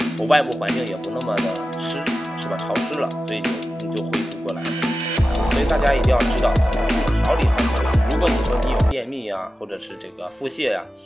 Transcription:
Already playing: analog synth pad E3 B3 E4
0.00 snare, closed hi-hat
0.18 closed hi-hat
0.35 closed hi-hat
0.52 closed hi-hat
0.69 snare, closed hi-hat
0.87 closed hi-hat
1.04 closed hi-hat
1.21 closed hi-hat
1.38 snare, closed hi-hat
1.56 closed hi-hat
1.73 closed hi-hat
1.90 closed hi-hat
2.07 snare, closed hi-hat
2.25 closed hi-hat
2.42 closed hi-hat
2.59 closed hi-hat
2.76 snare, closed hi-hat
2.94 closed hi-hat
3.11 closed hi-hat
3.28 closed hi-hat
3.45 snare, closed hi-hat
3.63 closed hi-hat
3.80 closed hi-hat
3.97 closed hi-hat
4.14 snare, closed hi-hat
4.32 closed hi-hat
4.49 closed hi-hat, reverse cymbal
4.66 snare, closed hi-hat
4.83 snare, closed hi-hat
5.00 closed hi-hat
5.18 wobble bass A1, analog synth pad A3 E4 B4, kick, closed hi-hat, crash, impact
5.35 closed hi-hat
5.52 snare, closed hi-hat
5.69 wobble bass E1, closed hi-hat
5.87 closed hi-hat
6.04 kick, closed hi-hat
6.21 snare, closed hi-hat
6.38 closed hi-hat
6.56 kick, closed hi-hat
6.65 wobble bass D#1
6.73 closed hi-hat
6.90 wobble bass D1, snare, closed hi-hat
7.07 wobble bass A1, closed hi-hat
7.25 wobble bass A1, closed hi-hat
7.42 kick, closed hi-hat
7.59 wobble bass C2, snare, closed hi-hat
7.76 closed hi-hat
7.94 wobble bass A1, analog synth pad A4, kick, closed hi-hat
8.11 closed hi-hat
8.28 snare, closed hi-hat
8.45 wobble bass E1, closed hi-hat
8.63 closed hi-hat
8.80 kick, closed hi-hat

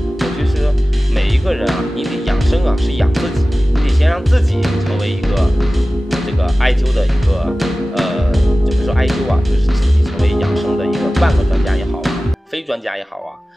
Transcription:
Already playing: tine electric piano A#3 D4 F4 G4
0.19 snare, open hi-hat
0.41 kick
0.56 sub bass G1, open hi-hat
0.78 closed hi-hat
0.93 open hi-hat
1.17 snare
1.30 sub bass A#1, kick, open hi-hat
1.50 tine electric piano A#3 D4 F4
1.55 tine electric piano A#4
1.67 snare, open hi-hat
2.04 snare, open hi-hat
2.26 sub bass F1, snare
2.40 sub bass G1, tine electric piano A#3 D4 F4, kick, open hi-hat
2.44 tine electric piano G4
2.78 sub bass A#1, open hi-hat
3.00 kick
3.15 snare, open hi-hat
3.37 kick
3.52 sub bass G1, open hi-hat
3.76 snare
3.89 sub bass D2, open hi-hat
4.26 sub bass D2, kick, open hi-hat
4.46 sub bass G2, tine electric piano A#3 D4 F4, closed hi-hat
4.51 tine electric piano A#4
4.63 snare, open hi-hat
4.86 snare
5.00 open hi-hat
5.22 sub bass F1, snare
5.36 sub bass G1, tine electric piano G#3 C4 F4, kick, open hi-hat
5.40 tine electric piano G#4
5.60 snare
5.74 sub bass A#1, open hi-hat
6.11 snare, open hi-hat
6.33 kick
6.48 sub bass G1, open hi-hat
6.70 closed hi-hat
6.86 open hi-hat
7.09 snare
7.23 sub bass A#1, kick, open hi-hat
7.43 tine electric piano G#3 C4 F4
7.48 tine electric piano A#4
7.60 snare, open hi-hat
7.97 snare, open hi-hat
8.19 sub bass F1, kick
8.33 sub bass G1, tine electric piano G#3 C4 F4, kick, open hi-hat
8.37 tine electric piano G#4
8.71 sub bass A#1, open hi-hat
8.93 kick
9.08 snare, open hi-hat
9.30 kick
9.45 sub bass G1, open hi-hat
9.69 snare
9.82 sub bass D2, open hi-hat
10.06 snare
10.19 tine electric piano G#3 C4 F4 G#4, kick, open hi-hat
10.41 sub bass G2, snare
10.56 tine electric piano G#3 C4 F4 G#4, open hi-hat
10.93 tine electric piano G#3 F4 C5, snare, open hi-hat
11.15 sub bass D2, snare, open hi-hat
11.29 sub bass G1, tine electric piano A#3 D4 F4, kick, open hi-hat
11.33 tine electric piano G4
11.53 snare
11.67 sub bass A#1, open hi-hat
12.04 snare, open hi-hat
12.26 kick

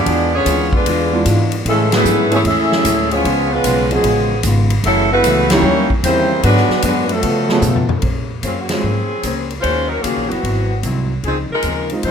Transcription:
Already playing: trombone section G#3 B3 D4, saxophone section B3 F4 G#4 D5
0.06 upright bass E2, hollow-body jazz guitar E3 G#3 D4 F4, kick, ride
0.35 trombone section D3 G#3 C#4, saxophone section B3 F4 G#4 C#5
0.46 upright bass D2, hollow-body jazz guitar E3 G#3 D4 F4, kick, hi-hat pedal, ride
0.73 trombone section D3 G#3 B3, saxophone section G#3 D4 F4 B4, kick
0.86 upright bass E2, hollow-body jazz guitar E3 G#3 D4 F4, kick, ride
1.13 grand piano E3 G#3 B3 D4 F4
1.26 upright bass G#2, hollow-body jazz guitar E3 G#3 D4 F4, kick, hi-hat pedal, ride
1.52 ride
1.65 upright bass A2, hollow-body jazz guitar A2 G#3 C#4 E4, trombone section C#3 E3 A3, saxophone section G#3, kick, ride
1.69 saxophone section E3 C#4 A4
1.92 trombone section E3 B3 G#4, saxophone section A3 E4 G#4 B4, snare, ride
2.05 upright bass G#2, hollow-body jazz guitar A2 G#3 C#4 E4, hi-hat pedal
2.30 trombone section E3 G#3 C#4, grand piano E3 A3 B3 C#4 G#4, ride
2.34 saxophone section A3 E4 G#4 C#5
2.44 upright bass E2, hollow-body jazz guitar A2 G#3 C#4, trombone section A3 C#4 E4, saxophone section C#4 G#4 A4 E5, kick, ride
2.49 hollow-body jazz guitar E4
2.72 snare
2.84 upright bass D2, hollow-body jazz guitar A2 G#3 C#4 E4, kick, hi-hat pedal, ride
3.11 trombone section F3 G#3 C#4, saxophone section B3 F4 G#4 C#5, ride
3.24 upright bass C#2, hollow-body jazz guitar C#3 G#3 B3 F4, kick, ride
3.52 trombone section F3 G#3 B3, saxophone section G#3 C#4 F4 B4
3.64 upright bass B1, hollow-body jazz guitar C#3 G#3 B3 F4, kick, hi-hat pedal, ride
3.91 trombone section B2 F3 G#3, grand piano F3 G#3 B3 C#4 G#4, saxophone section F3 B3 C#4 G#4, ride
4.03 upright bass A1, hollow-body jazz guitar C#3 G#3 B3 F4, kick, ride
4.43 upright bass G#1, hollow-body jazz guitar C#3 G#3 B3, kick, hi-hat pedal, ride
4.47 hollow-body jazz guitar F4
4.70 ride
4.83 upright bass F#1, hollow-body jazz guitar F#2 E3 A3 C#4, trombone section C#3 E3 A3, saxophone section F#3 C#4 E4 A4, kick, ride
5.11 trombone section C#3 E3 B3, saxophone section A3 E4 F#4 B4
5.23 upright bass C#2, hollow-body jazz guitar F#2 E3 A3 C#4, kick, hi-hat pedal, ride
5.50 grand piano E3 A#3 C#4 D#4 G4, trombone section G3 A#3 C#4, saxophone section A#3 E4 G4 C#5, snare, ride
5.62 upright bass D#2, hollow-body jazz guitar D#3 G3 C#4
5.66 hollow-body jazz guitar E4
5.90 kick
6.03 upright bass E2, trombone section C#3 G3 C4, hollow-body jazz guitar D#3 G3 C#4 E4, saxophone section A#3 E4 G4 C5, kick, hi-hat pedal, ride
6.43 upright bass G#2, hollow-body jazz guitar G#2 F#3 B3 D4, trombone section D3 F#3 B3, saxophone section G#3 D4 F#4 B4, kick, ride
6.57 snare
6.69 muted upright bass stroke, snare
6.82 upright bass F#2, hollow-body jazz guitar G#2 F#3 B3 D4, trombone section D3 F#3 B3, saxophone section G#3 D4 F#4 B4, kick, hi-hat pedal, ride
7.09 trombone section B2 F3 A3, saxophone section F3 B3 C#4 A4, ride
7.22 hollow-body jazz guitar C#3 A3 B3 F4, upright bass C#3, kick, ride
7.49 grand piano F3 A3 B3 C#4 G#4, snare
7.62 upright bass B2, hollow-body jazz guitar C#3 A3 B3 F4, floor tom, hi-hat pedal
7.76 floor tom
7.89 floor tom
8.02 upright bass A#2, hollow-body jazz guitar A#3 C#4 G#4 C5, kick, ride
8.43 upright bass F#2, saxophone section G#3 C4 C#4 F4, hollow-body jazz guitar A#3 C#4 G#4 C5, kick, hi-hat pedal, ride
8.61 saxophone section F#4
8.69 saxophone section F3 C4 C#4 G#4, grand piano G#3 C4 C#4 F4, snare, ride
8.84 upright bass G#2, hollow-body jazz guitar A#3 C#4 G#4 C5
9.23 upright bass C#2, hollow-body jazz guitar A#3 C#4 G#4 C5, kick, hi-hat pedal, ride
9.50 ride
9.60 upright bass D#2, saxophone section G#3 C#4 F4 C5, kick, ride
9.66 hollow-body jazz guitar D#3 A#3 C#4 F#4
9.87 saxophone section F#3 C#4 D#4 A#4
10.00 upright bass C#2, saxophone section F3 A#3 C#4 G#4, kick, hi-hat pedal, ride
10.04 hollow-body jazz guitar D#3 A#3 C#4 F#4
10.17 upright bass A#1
10.28 upright bass F#1, saxophone section E3 B3 C4 F#4, grand piano F#3 B3 C4, ride
10.32 grand piano E4
10.43 upright bass G#1, hollow-body jazz guitar G#2 F#3 C4 E4, kick, ride
10.83 upright bass C2, hollow-body jazz guitar G#2 F#3 C4 E4, kick, hi-hat pedal, ride
11.23 upright bass C#2, hollow-body jazz guitar C#3 F3 C4, saxophone section F3 C4 D#4 G#4, kick, ride
11.28 hollow-body jazz guitar D#4
11.51 saxophone section G#3 D#4 F4 A#4, muted upright bass stroke
11.62 upright bass D#2, hollow-body jazz guitar C#3 F3, kick, hi-hat pedal, ride
11.67 hollow-body jazz guitar C4 D#4
11.90 grand piano G#3 C4 D#4 F4, ride
12.03 upright bass F2, hollow-body jazz guitar C#3 F3 C4, saxophone section G#3 D#4 F4 C5, kick, ride
12.07 hollow-body jazz guitar D#4

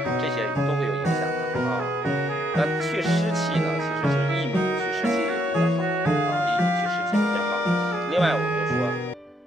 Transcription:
Already playing: violin C#5
0.04 harpsichord B2, cello B2, oboe D#4
0.55 harpsichord C#3, cello C#3, oboe G#4
1.05 cello D#3, harpsichord D#3 B3 D#4 F#4, oboe F#4, violin B4
1.55 cello B2, harpsichord B2, oboe A#4
1.80 oboe G#4
2.04 cello C#3, harpsichord C#3, oboe F#4, violin A#4
2.29 oboe G#4
2.54 cello D#3, harpsichord D#3, oboe F#4
2.80 oboe E4
3.04 cello E3, harpsichord E3 G#3 C#4 E4, oboe F#4, violin G#4
3.29 oboe D#4
3.54 cello D#3, harpsichord D#3, oboe E4
3.79 oboe D#4
4.03 cello C#3, harpsichord C#3, oboe C#4, violin A#4
4.29 oboe E4
4.54 cello F#3, harpsichord F#3, oboe D#4
4.79 oboe F#4
5.04 cello A#3, harpsichord A#3 C#4 E4, oboe E4, violin C#5
5.28 oboe F#4
5.54 cello E3, harpsichord E3, oboe G#4
5.80 oboe F#4
6.06 cello D3, harpsichord D3, oboe G#4, violin F5
6.32 oboe F4
6.59 cello F3, harpsichord F3, oboe G4
6.85 oboe F4
7.12 cello G#3, harpsichord G#3 B3 F4, oboe A#4, violin D5
7.66 cello F3, harpsichord F3
7.92 oboe G#4
8.18 cello D#3, harpsichord D#3, oboe G#4, violin A#4
8.70 cello B2, harpsichord B2

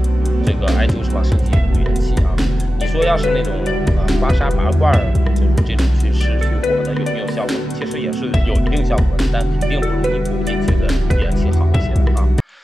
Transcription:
Already playing: 808-style bass B1, ambient pad D3 A3 B3 F#4, swell
0.04 closed hi-hat
0.26 closed hi-hat
0.47 808-style bass B1, kick, closed hi-hat
0.68 snare, closed hi-hat
0.89 808-style bass B1, kick, closed hi-hat
1.10 closed hi-hat
1.32 808-style bass B1, kick, closed hi-hat
1.39 closed hi-hat
1.46 closed hi-hat
1.53 808-style bass E1, ambient pad D3 G3 E4 F#4, synth pluck E5, kick, closed hi-hat, impact
1.74 808-style bass E1, closed hi-hat
1.86 cross-stick
1.96 closed hi-hat
2.17 808-style bass E1, kick, cross-stick, closed hi-hat
2.38 snare, closed hi-hat
2.60 closed hi-hat
2.81 synth pluck D5, closed hi-hat
3.02 synth pluck A4, closed hi-hat
3.23 synth pluck B4, closed hi-hat
3.45 closed hi-hat
3.66 synth pluck D5, closed hi-hat
3.87 808-style bass D1, kick, cross-stick, closed hi-hat
4.08 snare, closed hi-hat
4.29 808-style bass E1, synth pluck B4, kick, closed hi-hat
4.41 cross-stick
4.51 closed hi-hat
4.62 808-style bass E2
4.72 closed hi-hat
4.93 808-style bass B1, ambient pad A3 B3 F#4, synth pluck E5, kick, closed hi-hat
5.15 808-style bass B1, closed hi-hat
5.26 cross-stick
5.36 closed hi-hat
5.57 808-style bass B1, kick, cross-stick, closed hi-hat
5.79 snare, closed hi-hat
6.00 closed hi-hat
6.21 synth pluck D5, closed hi-hat
6.41 synth pluck A4, closed hi-hat
6.63 synth pluck B4, closed hi-hat
6.85 closed hi-hat
6.97 cross-stick
7.06 synth pluck D5, closed hi-hat
7.28 cross-stick, open hi-hat
7.49 snare, closed hi-hat
7.70 closed hi-hat
7.82 cross-stick
7.91 closed hi-hat
8.13 closed hi-hat
8.34 808-style bass E1, ambient pad G3 E4, synth pluck E5, kick, closed hi-hat
8.55 808-style bass E1, closed hi-hat
8.67 cross-stick
8.77 closed hi-hat
8.98 808-style bass E1, kick, cross-stick, closed hi-hat
9.19 snare, closed hi-hat
9.41 closed hi-hat
9.61 synth pluck D5, closed hi-hat
9.82 synth pluck A4, closed hi-hat
10.04 synth pluck B4, closed hi-hat
10.25 closed hi-hat
10.47 synth pluck D5, closed hi-hat
10.68 808-style bass D1, kick, cross-stick, closed hi-hat
10.89 snare, closed hi-hat
11.10 808-style bass E1, synth pluck B4, kick, closed hi-hat
11.22 cross-stick
11.32 closed hi-hat
11.42 808-style bass E2
11.53 closed hi-hat
11.74 808-style bass B1, ambient pad D3 A3 B3, synth pluck E5, kick, closed hi-hat
11.96 808-style bass B1, closed hi-hat
12.07 cross-stick
12.17 closed hi-hat

